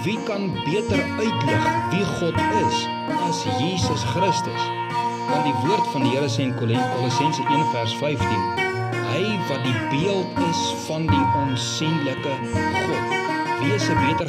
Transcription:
Already playing: tanpura A#2 F3 A#3, sitar A#3
0.06 tanpura A#3
0.17 tabla te
0.35 tabla te
0.53 sitar A#4, tabla ke
0.68 tanpura A#3, tabla te
0.88 tabla tin, tabla ge
0.93 sitar C#4
1.26 sitar A#4, tabla na
1.31 tanpura A#2
1.44 sitar D#4, tabla ke
1.62 sitar F4, tabla na
1.92 tanpura F3
2.35 sitar D#4, tabla na, tabla ge
2.53 tanpura A#3
2.72 sitar A#4
3.08 sitar C#4, tabla te
3.15 tanpura A#3
3.26 tabla te
3.44 sitar B3, tabla ke
3.63 tabla te
3.76 tanpura A#2
3.81 sitar B3, tabla tin, tabla ge
3.94 sitar A#3
4.18 sitar A#4, tabla na
4.38 tanpura F3
4.55 sitar A#4, tabla na
4.90 sitar A#3
5.02 tanpura A#3
5.28 sitar B3, tabla na
5.62 tanpura A#3, sitar A#3, tabla na
6.01 sitar C#4, tabla te
6.20 tabla te
6.25 tanpura A#2
6.38 tabla ke
6.56 tabla te
6.74 sitar B3, tabla tin
6.87 tanpura F3
7.10 sitar A#3, tabla na
7.46 tanpura A#3, sitar A#4, tabla na
7.84 sitar A#4
8.10 tanpura A#3
8.20 sitar F4, tabla na, tabla ge
8.57 sitar F#4
8.73 tanpura A#2
8.92 sitar F4, tabla te
9.11 tabla te
9.29 sitar A#4, tabla ke
9.34 tanpura F3
9.47 tabla te
9.65 sitar D#4, tabla te
9.83 tabla te
9.94 tanpura A#3
10.01 tabla ke
10.19 tabla te
10.36 sitar C#4, tabla na, tabla ge
10.56 tanpura A#3
10.73 tabla te
11.08 sitar A#3, tabla na, tabla ge
11.17 tanpura A#2
11.47 sitar A#4
11.78 tanpura F3, tabla te
11.83 sitar A#4
12.00 tabla te
12.17 sitar A#4, tabla ke
12.36 tabla te
12.40 tanpura A#3
12.53 sitar D#4, tabla tin, tabla ge
12.74 sitar F#4
12.89 sitar F4, tabla na
13.01 tanpura A#3
13.10 sitar F#4
13.25 sitar D#4, tabla na
13.45 sitar F4
13.62 tanpura A#2, sitar C#4
13.81 sitar D#4
13.96 sitar C#4, tabla na, tabla ge

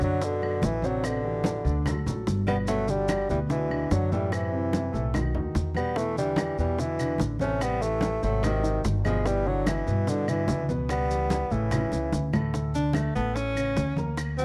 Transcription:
0.00 upright bass F#2, grand piano D3 D4 D5, tenor saxophone D3, high bongo, maracas
0.04 bassoon F#3
0.22 tenor saxophone B2, bassoon D3, grand piano F#3 F#4 A4, high bongo, high conga, maracas
0.42 grand piano F#3 F#4 A4, high bongo, high conga, claves
0.62 upright bass A1, tenor saxophone B2, bassoon E3, high bongo, low bongo, high conga, maracas
0.82 grand piano C3 C4 C5, tenor saxophone D3, bassoon F#3, high conga, maracas
1.03 tenor saxophone B2, bassoon D3, high bongo, high conga, claves, maracas
1.23 grand piano E3 E4 G4, high conga
1.44 high bongo, high conga, maracas
1.64 upright bass D2, grand piano D3 D4 D5, high bongo, high conga, maracas
1.86 grand piano F#3 F#4 A4, high bongo, high conga, low conga, claves, maracas
2.06 upright bass A1, grand piano F#3 F#4 A4, high bongo, high conga, low conga, maracas
2.27 upright bass G1, high bongo, low bongo, high conga, maracas
2.47 grand piano B2 B3 B4, tenor saxophone G3, bassoon B3, high bongo, high conga, claves, maracas
2.67 grand piano B2 B3 B4, tenor saxophone F#3, bassoon A3, high bongo, high conga, maracas
2.88 grand piano D3 D4 F#4, tenor saxophone D3, bassoon G3, high bongo, high conga, maracas
3.09 high bongo, high conga, claves, maracas
3.29 upright bass D2, grand piano B2 B3 B4, tenor saxophone E3, bassoon G3, high bongo, maracas
3.49 tenor saxophone B2, grand piano D3 D4 F#4, bassoon E3, high bongo, high conga, maracas
3.69 grand piano D3 D4 F#4, high bongo, high conga, claves
3.91 upright bass F#2, tenor saxophone D3, bassoon F#3, high bongo, low bongo, high conga, maracas
4.12 grand piano A2 A3 A4, tenor saxophone E3, bassoon G3, high conga, maracas
4.32 tenor saxophone C3, bassoon E3, high bongo, high conga, claves, maracas
4.52 grand piano C3 C4 E4, high conga
4.73 high bongo, high conga, maracas
4.92 upright bass B1, grand piano A2 A3 A4, high bongo, high conga, maracas
5.14 grand piano D#3 D#4 F#4, high bongo, high conga, low conga, claves, maracas
5.35 upright bass D#2, grand piano D#3 D#4 F#4, high bongo, high conga, low conga
5.55 upright bass E2, high bongo, low bongo, high conga, maracas
5.75 grand piano B2 B3 B4, tenor saxophone G3, bassoon B3, high bongo, high conga, claves, maracas
5.96 grand piano B2 B3 B4, tenor saxophone E3, bassoon A3, high bongo, high conga, maracas
6.16 grand piano D3 D4 E4, tenor saxophone E3, bassoon G3, high bongo, high conga, maracas
6.36 high bongo, high conga, claves, maracas
6.58 upright bass E2, grand piano B2 B3 B4, tenor saxophone E3, bassoon G3, high bongo, maracas
6.78 tenor saxophone B2, grand piano D3 D4 E4, bassoon E3, high bongo, high conga, maracas
6.98 grand piano D3 D4 E4, high bongo, high conga, claves, maracas
7.18 upright bass A1, high bongo, low bongo, high conga, maracas
7.39 grand piano C3 C4 C5, tenor saxophone A3, bassoon C#4, high conga, maracas
7.61 tenor saxophone G3, bassoon B3, high bongo, high conga, claves, maracas
7.81 grand piano E3 E4 G4, tenor saxophone E3, bassoon A3, high conga, maracas
8.01 high bongo, high conga, maracas
8.22 upright bass G#1, grand piano C3 C4 C5, tenor saxophone F#3, bassoon A3, high bongo, high conga, maracas
8.43 tenor saxophone C3, grand piano D#3 D#4 F#4, bassoon D#3, high bongo, high conga, low conga, claves, maracas
8.63 grand piano D#3 D#4 F#4, high bongo, high conga, maracas
8.84 upright bass G1, high bongo, low bongo, high conga, maracas
9.04 grand piano B2 B3 B4, tenor saxophone F3, bassoon G#3, high bongo, high conga, claves, maracas
9.25 grand piano B2 B3 B4, tenor saxophone E3, bassoon G3, high bongo, high conga, maracas
9.46 grand piano D3 D4 E4, tenor saxophone D3, bassoon F#3, high bongo, high conga
9.67 tenor saxophone B2, bassoon E3, high bongo, high conga, claves, maracas
9.87 upright bass G2, grand piano B2 B3 B4, high bongo, maracas
10.07 tenor saxophone B2, grand piano D3 D4 E4, bassoon D3, high bongo, high conga, maracas
10.28 tenor saxophone B2, grand piano D3 D4 E4, bassoon E3, high bongo, high conga, claves, maracas
10.48 upright bass C#2, high bongo, low bongo, high conga, maracas
10.69 grand piano B2 B3 B4, high conga, maracas
10.89 tenor saxophone G3, bassoon B3, high bongo, high conga, claves, maracas
11.10 grand piano E3 E4 G4, high conga, maracas
11.30 high bongo, high conga, maracas
11.50 upright bass A1, grand piano A2 A3 A4, tenor saxophone C#3, bassoon E3, high bongo, high conga, maracas
11.71 grand piano C#3 C#4 E4, high bongo, high conga, low conga, claves, maracas
11.92 upright bass C#2, grand piano C#3 C#4 E4, high bongo, high conga, maracas
12.12 upright bass D2, high bongo, high conga, maracas
12.33 grand piano A2 A3 A4, low bongo, high conga, claves, maracas
12.54 grand piano A2 A3 A4, high bongo, high conga, maracas
12.74 grand piano D3 D4 D5, tenor saxophone D4, high bongo, high conga, maracas
12.93 tenor saxophone A3, high bongo, high conga, claves, maracas
13.15 upright bass A1, grand piano A3 A4 A5, tenor saxophone B3, high bongo, maracas
13.35 tenor saxophone C#4, high bongo, high conga, maracas
13.55 grand piano C#3 C#4 C#5, high bongo, high conga, claves, maracas
13.76 upright bass D2, high bongo, low bongo, high conga, maracas
13.97 grand piano A#3 A#4 A#5, high conga, maracas
14.17 high bongo, high conga, claves, maracas
14.38 grand piano F#3 F#4 F#5, tenor saxophone C4, high conga, maracas

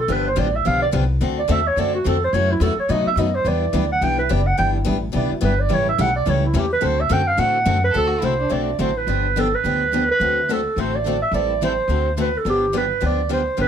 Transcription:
0.00 clarinet A4
0.08 upright bass G1, steel-string acoustic guitar D3 F3 B3 D4 G4
0.12 clarinet B4
0.28 clarinet C5
0.36 upright bass A1, steel-string acoustic guitar D3 F3 B3 D4 G4, clarinet D5
0.56 clarinet E5
0.65 upright bass B1, steel-string acoustic guitar D3 F3 B3 D4 G4, clarinet F5
0.82 clarinet D5
0.91 upright bass C2, steel-string acoustic guitar D3 F3 B3 D4 G4
1.21 upright bass D2, steel-string acoustic guitar D3 A3 C4 F#4 A4
1.39 clarinet D5
1.48 upright bass E2, steel-string acoustic guitar D3 A3 C4 F#4 A4, clarinet E5
1.67 clarinet C#5
1.76 upright bass F#2, steel-string acoustic guitar D3 A3 C4 F#4 A4, clarinet D5
1.95 clarinet F#4
2.04 upright bass F2, steel-string acoustic guitar D3 A3 C4 F#4 A4, clarinet A4
2.24 clarinet C5
2.33 upright bass F#2, steel-string acoustic guitar C#3 E3 F#3 A3 C#4 E4 F#4 A4, clarinet C#5
2.51 clarinet E4
2.60 upright bass E2, steel-string acoustic guitar C#3 E3 F#3 A3 C#4 E4 F#4 A4, clarinet A4
2.76 clarinet C#5, muted upright bass stroke
2.88 steel-string acoustic guitar B2 F#3 A3 D#4 F#4 B4, upright bass B2, clarinet D#5
3.05 clarinet E5, muted upright bass stroke
3.16 upright bass F#2, steel-string acoustic guitar B2 F#3 A3 D#4 F#4 B4, clarinet D#5
3.35 clarinet C5
3.44 upright bass E2, steel-string acoustic guitar E3 G3 B3 D4 E4 G4 B4, clarinet D5
3.73 upright bass D2, steel-string acoustic guitar E3 G3 B3 D4 E4 G4 B4
3.92 clarinet F#5
4.01 upright bass B1, steel-string acoustic guitar E3 G3 B3 D4 E4 G4 B4, clarinet G5
4.19 clarinet B4
4.29 upright bass F#1, steel-string acoustic guitar E3 G3 B3 D4 E4 G4 B4, clarinet D5
4.47 clarinet F#5
4.58 upright bass G1, steel-string acoustic guitar E3 G3 B3 D4 E4 G4 B4, clarinet G5
4.85 upright bass A1, steel-string acoustic guitar E3 G3 B3 D4 E4 G4 B4
5.13 upright bass B1, steel-string acoustic guitar E3 G3 B3 D4 E4 G4 B4, clarinet D5
5.31 clarinet F#4, muted upright bass stroke
5.41 upright bass G1, steel-string acoustic guitar E3 G3 B3 D4 E4 G4 B4, clarinet B4
5.60 clarinet D5
5.69 upright bass A1, steel-string acoustic guitar C#3 E3 G3 A3 C#4 E4 G4 A4
5.74 clarinet C#5
5.89 clarinet E5
5.98 upright bass B1, steel-string acoustic guitar C#3 E3 G3 A3 C#4 E4 G4 A4, clarinet F#5
6.16 clarinet D5
6.25 upright bass C#2, steel-string acoustic guitar C#3 E3 G3 A3 C#4 E4 G4 A4
6.29 clarinet C#5
6.46 clarinet E4
6.54 upright bass E2, steel-string acoustic guitar C#3 E3 G3 A3 C#4 E4 G4 A4
6.58 clarinet G4
6.73 clarinet B4
6.82 upright bass D2, steel-string acoustic guitar D3 A3 C4 F#4 A4, clarinet C5
7.00 clarinet E5
7.10 upright bass F#2, steel-string acoustic guitar D3 A3 C4 F#4 A4, clarinet G5
7.27 clarinet F5
7.37 upright bass A2, steel-string acoustic guitar D3 A3 C4 F#4 A4, clarinet F#5
7.66 upright bass F#2, steel-string acoustic guitar D3 A3 C4 F#4 A4
7.84 clarinet B4
7.91 upright bass D2, steel-string acoustic guitar D3 A3 C4 F#4 A4, violin A4
7.96 clarinet A4
8.08 violin F#4
8.21 upright bass C2, steel-string acoustic guitar D3 A3 C4 F#4 A4, violin E4, clarinet C5
8.39 violin D4
8.51 upright bass B1, steel-string acoustic guitar D3 A3 C4 F#4 A4, clarinet D5
8.79 upright bass A1, steel-string acoustic guitar D3 A3 C4 F#4 A4, clarinet C5
8.97 clarinet B4
9.07 upright bass G1, steel-string acoustic guitar D3 F3 B3 D4 G4
9.36 steel-string acoustic guitar D3 F3 B3 D4 G4, clarinet A4
9.55 clarinet B4
9.64 upright bass D2, steel-string acoustic guitar D3 F3 B3 D4 G4
9.91 steel-string acoustic guitar D3 F3 B3 D4 G4
10.11 clarinet B4
10.20 upright bass D2, steel-string acoustic guitar D3 A3 C4 F#4 A4
10.48 steel-string acoustic guitar D3 A3 C4 F#4 A4, clarinet A4
10.76 upright bass A1, steel-string acoustic guitar D3 A3 C4 F#4 A4, clarinet C5
10.95 clarinet D5
11.04 steel-string acoustic guitar D3 A3 C4 F#4 A4
11.22 clarinet E5
11.31 upright bass A1, steel-string acoustic guitar E3 G3 C4 E4 A4, clarinet D5
11.61 steel-string acoustic guitar E3 G3 C4 E4 A4, clarinet C5
11.88 upright bass D2, steel-string acoustic guitar D3 A3 C4 F#4 A4
12.17 steel-string acoustic guitar D3 A3 C4 F#4 A4, clarinet B4
12.37 clarinet A4
12.44 upright bass G1, steel-string acoustic guitar D3 F3 B3 D4 G4
12.50 clarinet G4
12.72 steel-string acoustic guitar D3 F3 B3 D4 G4
12.77 clarinet B4
13.02 upright bass D2, steel-string acoustic guitar D3 F3 B3 D4 G4, clarinet D5
13.29 steel-string acoustic guitar D3 F3 B3 D4 G4
13.33 clarinet C5
13.58 upright bass G1, steel-string acoustic guitar D3 F3 B3 D4 G4, clarinet B4

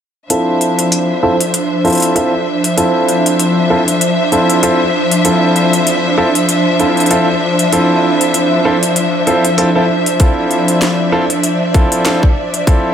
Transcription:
0.30 string section F3 D4 C5 E5, grand piano C4 E4 F4 A4, analog synth pad D4, closed hi-hat
0.61 analog synth pad F3, closed hi-hat
0.79 closed hi-hat
0.84 analog synth pad C5
0.92 closed hi-hat
1.23 grand piano C4 E4 F4 A4
1.40 closed hi-hat
1.54 closed hi-hat
1.84 grand piano C4 E4 F4 A4, closed hi-hat
1.87 closed hi-hat
1.90 closed hi-hat
1.92 closed hi-hat
1.95 closed hi-hat
1.97 closed hi-hat
2.00 closed hi-hat
2.02 closed hi-hat
2.15 grand piano C4 E4 F4 A4, closed hi-hat
2.43 analog synth pad E5
2.64 closed hi-hat
2.77 grand piano C4 E4 F4 A4, closed hi-hat
3.08 closed hi-hat
3.26 closed hi-hat
3.39 closed hi-hat
3.70 grand piano C4 E4 F4 A4
3.88 closed hi-hat
4.01 closed hi-hat
4.32 grand piano C4 E4 F4 A4, closed hi-hat
4.50 closed hi-hat
4.63 grand piano C4 E4 F4 A4, closed hi-hat
5.11 closed hi-hat
5.25 grand piano C4 E4 F4 A4, closed hi-hat
5.56 closed hi-hat
5.73 closed hi-hat
5.87 closed hi-hat
6.18 grand piano C4 E4 F4 A4
6.35 closed hi-hat
6.49 closed hi-hat
6.79 grand piano C4 E4 F4 A4, closed hi-hat
6.97 closed hi-hat
7.00 closed hi-hat
7.06 closed hi-hat
7.11 grand piano C4 E4 F4 A4, closed hi-hat
7.59 closed hi-hat
7.72 grand piano C4 E4 F4 A4, closed hi-hat
8.21 closed hi-hat
8.34 closed hi-hat
8.65 grand piano C4 E4 F4 A4
8.83 closed hi-hat
8.96 closed hi-hat
9.27 grand piano C4 E4 F4 A4, closed hi-hat
9.45 closed hi-hat
9.58 grand piano C4 E4 F4 A4, closed hi-hat
9.75 grand piano C4 E4 F4 A4
10.06 closed hi-hat
10.20 grand piano C4 E4 F4 A4, string section D5, kick, closed hi-hat
10.51 closed hi-hat
10.68 closed hi-hat
10.82 snare, closed hi-hat
11.12 grand piano C4 E4 F4 A4
11.30 closed hi-hat
11.43 closed hi-hat
11.74 grand piano C4 E4 F4 A4, kick, closed hi-hat
11.92 closed hi-hat
12.05 grand piano C4 E4 F4 A4, snare, closed hi-hat
12.23 kick
12.54 closed hi-hat
12.67 grand piano C4 E4 F4 A4, kick, closed hi-hat

